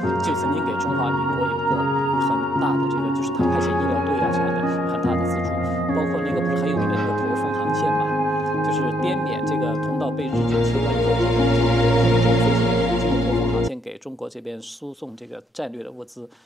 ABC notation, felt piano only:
X:1
M:4/4
L:1/16
Q:1/4=70
K:Bbm
V:1 name="Felt piano"
G,,2 D2 D,2 D2 D,2 D2 D,2 D2 | F,,2 D2 F,2 D2 F,,2 F,2 D2 F,2 | A,,2 C2 E,2 C2 E,2 C2 E,2 C2 | B,, B A B F D F B F, B A B F D F B |]